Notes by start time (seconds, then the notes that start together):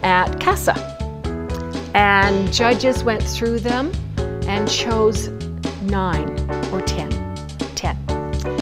0.03 C#2 C#5, open hi-hat
0.26 D2 D4 E4 F#4, kick, closed hi-hat
0.51 C#2, kick, closed hi-hat
0.65 snare
0.76 E5, snare, closed hi-hat
0.89 closed hi-hat
1.00 D2 A4, kick, closed hi-hat
1.24 E2 B3 E4 G#4, kick, closed hi-hat
1.48 E2 B3 E4 B4, kick, closed hi-hat
1.73 snare, closed hi-hat
1.98 G#1, kick, closed hi-hat
2.22 A1 C#4 F#4 A4, kick, crash
2.47 G#1, kick, closed hi-hat
2.58 C#4 F#4 A4
2.71 snare, closed hi-hat
2.83 C4 F#4 A4
2.89 C#4
2.95 A1, kick, closed hi-hat
3.20 C#2, kick, closed hi-hat
3.45 C#2, closed hi-hat
3.58 closed hi-hat
3.68 snare, closed hi-hat
3.93 G#1, kick, closed hi-hat
4.17 A1 C#4 F#4 G#4, kick, closed hi-hat
4.42 G#1, kick, closed hi-hat
4.54 C#4 F#4 A4, snare
4.67 snare, closed hi-hat
4.78 C#4 F#4 G#4
4.91 A1, kick, snare, closed hi-hat
5.15 A2, kick, closed hi-hat
5.40 E2, closed hi-hat
5.63 snare, closed hi-hat
5.88 C#2, kick, closed hi-hat
6.12 D2 D4 F#4 A4, kick, closed hi-hat
6.38 C#2, kick, closed hi-hat
6.49 D4 F#4 A4, snare
6.63 snare, closed hi-hat
6.73 D4 F#4 G#4
6.80 A4
6.87 D2, kick, snare, closed hi-hat
6.98 closed hi-hat
7.11 F#2, kick, closed hi-hat
7.35 D2, closed hi-hat
7.49 closed hi-hat
7.60 snare, closed hi-hat
7.85 C#2, kick, closed hi-hat
8.08 D2 D4 F#4 A4, kick, closed hi-hat
8.33 C#2, kick, closed hi-hat
8.44 D4 F#4 B4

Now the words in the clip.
at CASA. And judges went through them and chose nine or ten. Ten.